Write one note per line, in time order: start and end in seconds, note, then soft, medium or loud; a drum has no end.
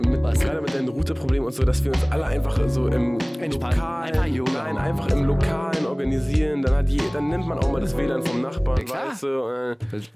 0.02 0.43 D2 loud
0.02 0.28 D3 medium
0.02 0.28 D4 medium
0.02 0.29 E4 medium
0.02 0.29 F#4 medium
0.02 kick loud
0.07 0.30 C#5 medium
0.35 1.26 D3 medium
0.35 1.27 D4 medium
0.35 1.27 E4 medium
0.35 1.28 F#4 medium
0.35 kick medium
0.40 1.28 C#5 medium
0.67 cross-stick medium
0.67 snare loud
0.99 1.23 E2 medium
1.29 kick medium
1.61 1.86 C#2 medium
1.61 kick medium
1.92 2.17 D2 medium
1.92 2.11 D5 medium
1.92 2.11 F#5 medium
1.92 cross-stick medium
1.92 snare loud
2.13 2.25 C#5 medium
2.13 2.24 E5 medium
2.25 2.49 G#1 loud
2.25 2.44 B4 medium
2.25 2.44 D5 medium
2.44 2.75 A4 medium
2.44 2.59 C#5 medium
2.55 2.95 C#2 loud
2.55 2.80 C#3 medium
2.55 2.81 B3 medium
2.55 2.81 D4 medium
2.55 2.82 F4 medium
2.55 kick loud
2.60 2.83 C#5 medium
2.87 3.78 C#3 medium
2.87 3.79 B3 medium
2.87 3.79 D4 medium
2.87 2.97 E4 medium
2.92 3.80 C#5 medium
2.97 3.83 F4 medium
3.20 cross-stick loud
3.20 snare loud
3.52 3.75 E2 medium
3.71 kick medium
4.14 4.38 F2 medium
4.14 kick medium
4.14 snare soft
4.46 4.65 C#6 medium
4.46 cross-stick medium
4.46 snare loud
4.68 4.78 G#5 medium
4.68 4.78 B5 medium
4.78 4.93 C#2 medium
4.78 4.96 F5 medium
4.78 4.97 G#5 medium
4.97 5.27 D5 medium
4.97 5.27 F5 medium
5.06 5.48 F#1 loud
5.06 5.32 F#3 medium
5.06 5.33 F#4 medium
5.06 5.33 G#4 medium
5.06 5.34 A4 medium
5.06 kick loud
5.10 5.34 E5 loud
5.10 closed hi-hat loud
5.37 6.30 F#3 medium
5.37 6.30 F#4 medium
5.37 6.31 G#4 medium
5.37 6.31 A4 medium
5.37 kick medium
5.42 5.49 D5 medium
5.49 6.35 E5 medium
5.73 cross-stick medium
5.73 snare loud
5.73 closed hi-hat medium
6.04 6.28 A1 medium
6.34 kick medium
6.34 closed hi-hat medium
6.67 6.91 F#1 loud
6.67 kick medium
6.67 closed hi-hat medium
6.98 7.23 A1 medium
6.98 7.15 A5 soft
6.98 7.18 C#6 medium
6.98 cross-stick medium
6.98 snare loud
6.98 closed hi-hat medium
7.16 7.29 F#5 medium
7.16 7.29 A5 medium
7.30 7.54 B1 medium
7.30 7.49 F#5 medium
7.50 7.64 C#5 medium
7.50 7.80 E5 medium
7.60 8.01 E1 loud
7.60 7.85 E3 medium
7.60 7.86 E4 medium
7.60 7.86 F#4 medium
7.60 7.87 G4 medium
7.60 7.87 B4 medium
7.60 kick loud
7.60 closed hi-hat loud
7.65 7.88 C#5 loud
7.93 8.81 E3 medium
7.93 8.81 E4 medium
7.93 8.81 F#4 medium
7.93 8.81 G4 medium
7.93 8.81 B4 medium
7.98 8.81 C#5 medium
8.26 cross-stick loud
8.26 snare loud
8.26 closed hi-hat medium
8.57 8.81 F#1 medium
8.77 kick medium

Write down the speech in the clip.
Mit, gerade mit deinen Routerproblemen und so, dass wir uns alle einfach so im Entspannen. Lokalen, Einfach Yoga nein, machen einfach im so. Lokalen organisieren. Dann, hat je, dann nimmt man auch mal das WLAN vom Nachbarn, Ja, weißt du?